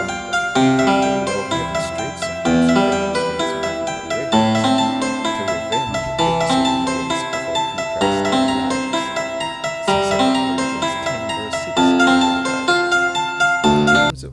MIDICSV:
0, 0, Header, 1, 2, 480
1, 0, Start_track
1, 0, Tempo, 943396
1, 286, Time_signature, 4, 2, 24, 8
1, 2204, Tempo, 925926
1, 6524, Tempo, 950872
1, 7249, End_track
2, 0, Start_track
2, 0, Title_t, "Harpsichord"
2, 0, Program_c, 0, 6
2, 0, Note_on_c, 0, 77, 41
2, 44, Note_on_c, 0, 79, 44
2, 51, Note_off_c, 0, 77, 0
2, 168, Note_on_c, 0, 77, 42
2, 172, Note_off_c, 0, 79, 0
2, 283, Note_on_c, 0, 48, 49
2, 283, Note_on_c, 0, 79, 60
2, 287, Note_off_c, 0, 77, 0
2, 402, Note_on_c, 0, 76, 47
2, 410, Note_off_c, 0, 79, 0
2, 440, Note_off_c, 0, 48, 0
2, 443, Note_on_c, 0, 55, 42
2, 521, Note_on_c, 0, 79, 40
2, 530, Note_off_c, 0, 76, 0
2, 614, Note_off_c, 0, 55, 0
2, 646, Note_on_c, 0, 72, 44
2, 651, Note_off_c, 0, 79, 0
2, 770, Note_on_c, 0, 64, 44
2, 774, Note_off_c, 0, 72, 0
2, 889, Note_on_c, 0, 76, 46
2, 896, Note_off_c, 0, 64, 0
2, 1010, Note_on_c, 0, 79, 42
2, 1016, Note_off_c, 0, 76, 0
2, 1130, Note_on_c, 0, 76, 50
2, 1136, Note_off_c, 0, 79, 0
2, 1248, Note_on_c, 0, 40, 46
2, 1249, Note_on_c, 0, 79, 56
2, 1251, Note_off_c, 0, 76, 0
2, 1368, Note_on_c, 0, 76, 42
2, 1376, Note_off_c, 0, 79, 0
2, 1403, Note_on_c, 0, 55, 37
2, 1405, Note_off_c, 0, 40, 0
2, 1487, Note_on_c, 0, 79, 44
2, 1495, Note_off_c, 0, 76, 0
2, 1574, Note_off_c, 0, 55, 0
2, 1603, Note_on_c, 0, 71, 40
2, 1614, Note_off_c, 0, 79, 0
2, 1727, Note_on_c, 0, 64, 46
2, 1732, Note_off_c, 0, 71, 0
2, 1848, Note_on_c, 0, 76, 42
2, 1854, Note_off_c, 0, 64, 0
2, 1970, Note_on_c, 0, 79, 51
2, 1974, Note_off_c, 0, 76, 0
2, 2089, Note_on_c, 0, 76, 46
2, 2094, Note_off_c, 0, 79, 0
2, 2199, Note_on_c, 0, 81, 54
2, 2202, Note_on_c, 0, 45, 48
2, 2206, Note_off_c, 0, 76, 0
2, 2317, Note_on_c, 0, 76, 44
2, 2327, Note_off_c, 0, 81, 0
2, 2358, Note_off_c, 0, 45, 0
2, 2364, Note_on_c, 0, 60, 44
2, 2438, Note_on_c, 0, 81, 45
2, 2445, Note_off_c, 0, 76, 0
2, 2529, Note_off_c, 0, 60, 0
2, 2559, Note_on_c, 0, 72, 49
2, 2565, Note_off_c, 0, 81, 0
2, 2679, Note_on_c, 0, 64, 50
2, 2686, Note_off_c, 0, 72, 0
2, 2799, Note_on_c, 0, 76, 50
2, 2807, Note_off_c, 0, 64, 0
2, 2925, Note_on_c, 0, 81, 50
2, 2928, Note_off_c, 0, 76, 0
2, 3039, Note_on_c, 0, 76, 54
2, 3052, Note_off_c, 0, 81, 0
2, 3166, Note_on_c, 0, 81, 48
2, 3167, Note_on_c, 0, 52, 44
2, 3169, Note_off_c, 0, 76, 0
2, 3280, Note_on_c, 0, 76, 46
2, 3292, Note_off_c, 0, 81, 0
2, 3326, Note_on_c, 0, 60, 47
2, 3335, Note_off_c, 0, 52, 0
2, 3406, Note_on_c, 0, 81, 47
2, 3409, Note_off_c, 0, 76, 0
2, 3494, Note_off_c, 0, 60, 0
2, 3520, Note_on_c, 0, 72, 45
2, 3531, Note_off_c, 0, 81, 0
2, 3640, Note_on_c, 0, 64, 43
2, 3648, Note_off_c, 0, 72, 0
2, 3759, Note_on_c, 0, 76, 47
2, 3768, Note_off_c, 0, 64, 0
2, 3873, Note_on_c, 0, 81, 53
2, 3888, Note_off_c, 0, 76, 0
2, 3992, Note_on_c, 0, 76, 46
2, 4005, Note_off_c, 0, 81, 0
2, 4111, Note_on_c, 0, 43, 56
2, 4113, Note_on_c, 0, 82, 64
2, 4119, Note_off_c, 0, 76, 0
2, 4235, Note_on_c, 0, 76, 50
2, 4245, Note_off_c, 0, 82, 0
2, 4273, Note_off_c, 0, 43, 0
2, 4274, Note_on_c, 0, 60, 43
2, 4355, Note_on_c, 0, 82, 52
2, 4365, Note_off_c, 0, 76, 0
2, 4446, Note_off_c, 0, 60, 0
2, 4471, Note_on_c, 0, 72, 53
2, 4485, Note_off_c, 0, 82, 0
2, 4589, Note_on_c, 0, 64, 52
2, 4603, Note_off_c, 0, 72, 0
2, 4709, Note_on_c, 0, 76, 52
2, 4722, Note_off_c, 0, 64, 0
2, 4834, Note_on_c, 0, 82, 54
2, 4842, Note_off_c, 0, 76, 0
2, 4955, Note_on_c, 0, 76, 62
2, 4965, Note_off_c, 0, 82, 0
2, 5079, Note_on_c, 0, 55, 49
2, 5080, Note_on_c, 0, 82, 50
2, 5086, Note_off_c, 0, 76, 0
2, 5200, Note_on_c, 0, 76, 53
2, 5208, Note_off_c, 0, 82, 0
2, 5243, Note_on_c, 0, 60, 49
2, 5250, Note_off_c, 0, 55, 0
2, 5322, Note_on_c, 0, 82, 54
2, 5328, Note_off_c, 0, 76, 0
2, 5412, Note_off_c, 0, 60, 0
2, 5444, Note_on_c, 0, 72, 50
2, 5450, Note_off_c, 0, 82, 0
2, 5568, Note_on_c, 0, 64, 59
2, 5571, Note_off_c, 0, 72, 0
2, 5693, Note_on_c, 0, 76, 51
2, 5694, Note_off_c, 0, 64, 0
2, 5813, Note_on_c, 0, 82, 63
2, 5817, Note_off_c, 0, 76, 0
2, 5936, Note_on_c, 0, 76, 49
2, 5937, Note_off_c, 0, 82, 0
2, 6052, Note_off_c, 0, 76, 0
2, 6059, Note_on_c, 0, 41, 61
2, 6059, Note_on_c, 0, 81, 80
2, 6177, Note_on_c, 0, 77, 52
2, 6180, Note_off_c, 0, 81, 0
2, 6209, Note_off_c, 0, 41, 0
2, 6216, Note_on_c, 0, 60, 54
2, 6290, Note_on_c, 0, 81, 53
2, 6298, Note_off_c, 0, 77, 0
2, 6380, Note_off_c, 0, 60, 0
2, 6414, Note_on_c, 0, 72, 57
2, 6415, Note_off_c, 0, 81, 0
2, 6531, Note_on_c, 0, 65, 64
2, 6537, Note_off_c, 0, 72, 0
2, 6651, Note_on_c, 0, 77, 60
2, 6654, Note_off_c, 0, 65, 0
2, 6769, Note_on_c, 0, 81, 58
2, 6774, Note_off_c, 0, 77, 0
2, 6894, Note_off_c, 0, 81, 0
2, 6896, Note_on_c, 0, 77, 66
2, 7012, Note_off_c, 0, 77, 0
2, 7015, Note_on_c, 0, 81, 74
2, 7016, Note_on_c, 0, 38, 63
2, 7134, Note_on_c, 0, 77, 58
2, 7138, Note_off_c, 0, 81, 0
2, 7168, Note_off_c, 0, 38, 0
2, 7173, Note_on_c, 0, 62, 47
2, 7249, Note_off_c, 0, 62, 0
2, 7249, Note_off_c, 0, 77, 0
2, 7249, End_track
0, 0, End_of_file